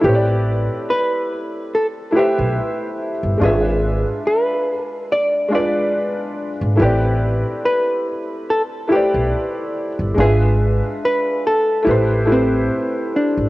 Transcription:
X:1
M:4/4
L:1/16
Q:"Swing 16ths" 1/4=71
K:Am
V:1 name="Hollow-body jazz guitar"
G4 B4 A2 G4 z2 | ^G4 B4 d2 d4 z2 | G4 B4 A2 G4 z2 | ^G4 B2 A4 C4 D2 |]
V:2 name="Felt piano"
[A,CEGB^cd]6 z4 [A,EGB=ce]4 z2 | [^G,DFBe]6 z4 [G,DFBd]4 z2 | [A,CEGBd]6 z4 [A,EGBcd]4 z2 | [^G,DFBe]6 z2 [A,E=GBc]2 [A,EGBc]4 z2 |]
V:3 name="Upright bass" clef=bass
A,,,3 z8 B,,, z3 G,,, | ^G,,,3 z12 G,,, | A,,,3 z8 B,,, z3 G,,, | ^G,,,3 z4 z A,,,4 z3 G,,, |]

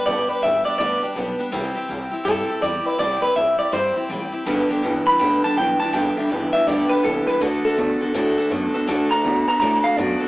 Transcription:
X:1
M:4/4
L:1/8
Q:"Swing" 1/4=163
K:G
V:1 name="Clean electric guitar"
d B e d d z3 | z4 A2 d B | d B e d c z3 | z3 b2 a g a |
g e d e d B A B | A A2 z4 z | z _b2 b b =f d2 |]
V:2 name="Steel-string acoustic guitar"
[G,,D,G,B,DG] [G,B,DG] [G,B,DG] [G,B,DG] [G,,D,G,B,DG] [G,B,DG] [G,B,DG] [G,B,DG] | [C,G,CEG] [CEG] [G,CEG] [CEG] [C,G,CEG] [CEG] [G,CEG] [CEG] | [C,G,CEG] [CEG] [G,CEG] [CEG] [C,G,CEG] [CEG] [G,CEG] [CEG] | [G,,D,G,B,DG] [G,B,DG] [G,B,DG] [G,B,DG] [G,,D,G,B,DG] [G,B,DG] [G,B,DG] [G,B,DG] |
[G,,D,G,B,DG] [G,B,DG] [G,B,DG] [G,B,DG] [G,,D,G,B,DG] [G,B,DG] [G,B,DG] [G,B,DG] | [D,A,DFA] [DFA] [A,DFA] [DFA] [D,A,DFA] [DFA] [A,DFA] [DFA] | [D,A,DFA] [DFA] [A,DFA] [DFA] [D,A,DFA] [DFA] [A,DFA] [DFA] |]
V:3 name="Clean electric guitar" clef=bass
z8 | z8 | z8 | [G,,D,] [G,,D,] [G,,E,] [G,,E,] [G,,D,] [G,,D,] [G,,E,] [G,,E,] |
[G,,D,] [G,,D,] [G,,E,] [G,,E,] [G,,D,] [G,,D,] [G,,E,] [G,,E,] | [D,A,] [D,A,] [D,B,] [D,B,] [D,A,] [D,A,] [D,B,] [D,B,] | [D,A,] [D,A,] [D,B,] [D,B,] [D,A,] [D,A,] [D,B,] [D,B,] |]
V:4 name="Upright bass" clef=bass
G,,, z G,,, z D,, z B,,, z | C,, z C,, z G,, z E,, z | C,, z C,, z G,, z A,,, z | G,,, z G,,, z D,, z B,,, z |
G,,, z G,,, z D,, z C,, z | D,, z D,, z A,, z F,, z | D,, z D,, z A,, z F,, z |]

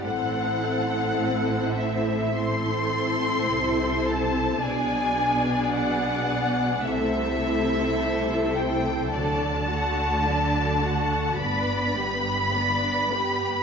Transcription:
X:1
M:4/4
L:1/8
Q:1/4=53
K:Ador
V:1 name="Violin section"
f3 e c'3 a | ^g2 f2 e3 =g | a4 b4 |]
V:2 name="Violin section"
[Ac]4 [Ac]4 | [^Gd]4 [Ac]4 | [Ad] [Ff] [Ad] [Ff] [Bd] [GB] [Bd] [GB] |]
V:3 name="Viola section"
[CE]4 [CE]4 | [B,D]4 [A,E]4 | [F,D] [A,F] [F,D] [A,F] [B,D] [G,B,] [B,D] [G,B,] |]
V:4 name="Cello section" clef=bass
A,,6 C,2 | B,,4 C,4 | D,4 G,,4 |]
V:5 name="Double bass section" clef=bass
A,,,6 C,,2 | B,,,4 C,,4 | D,,4 G,,,4 |]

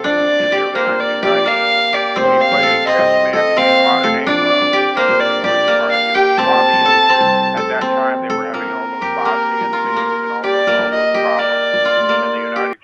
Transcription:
X:1
M:9/8
L:1/16
Q:3/8=85
K:Bb
V:1 name="Violin"
d6 c2 d2 d2 f4 d2 | c2 f4 e4 e2 f4 z2 | d6 c2 d2 d4 f2 g2 | a12- a2 z4 |
B16 d2- | d2 e4 d8- d2 z2 |]
V:2 name="Koto"
D4 G2 B,4 G2 B,4 G2 | C4 A2 C4 A2 C4 A2 | D4 G2 B,4 G2 B,4 G2 | C4 A2 C4 A2 C4 A2 |
B,4 G2 B,4 F2 B,4 G2 | B,4 G2 B,4 F2 B,4 G2 |]
V:3 name="Upright bass" clef=bass
B,,,2 z B,,,2 z2 B,,,3 B,,,2 z6 | F,,,2 z A,,,2 z2 C,,3 F,,,2 E,,3 F,, F,,, z | B,,,2 z B,,,2 z2 B,,,3 B,,,2 z6 | F,,,2 z A,,,2 z2 C,,3 F,,,2 E,,3 F,, F,,, z |
B,,, B,,,2 z F,,2 z3 B,,, z D,,2 z4 z | B,,, B,,,2 z F,,2 z3 B,,, z D,,2 z4 z |]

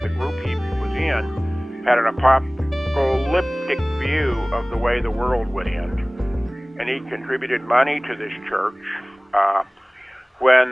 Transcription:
X:1
M:4/4
L:1/16
Q:"Swing 16ths" 1/4=112
K:Bm
V:1 name="Alto saxophone"
z B2 A G8 z4 | z4 d4 =c4 A2 ^A2- | ^A4 z12 | z16 |
z16 |]
V:2 name="Tine electric piano"
[A,DEFG]2 z [F,A,DEA]2 z [G,A,DEFG]3 z [A,DEFG]3 z [=F,=CDEG]2- | [=F,=CDEG]2 z [F,CDEG]2 z [F,CDEA]3 z [F,CDEA]3 z [F,CDEA]2 | [G,_B,=C=Fa]2 z [G,B,CFA]2 z [G,B,CF_B]3 z [G,B,CFA]3 z [G,B,CFG]2 | [E,B,CDA]2 z [E,B,CDE]4 z [E,B,CDA]2 [E,B,CDA]2 z [E,B,CDF] [F,G,DEFA]2- |
[F,G,DEFA]2 z [G,DEFA]4 z [G,DEFA]2 [G,DEFB]2 d [Ge] [Af] [ca] |]
V:3 name="Log drum bass" clef=bass
E,,3 E,,2 B,,,2 D,,3 E,,2 z4 | D,,3 D,,2 D,,2 =C,,3 z2 D,,2 E,, D,, | G,,,3 G,,,2 =F,,,2 ^F,,,3 G,,,2 A,,, z G,,, _B,,, | z16 |
z16 |]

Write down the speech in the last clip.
the group he was in had an apocalyptic view of the way the world would end, and he contributed money to this church. Uh, when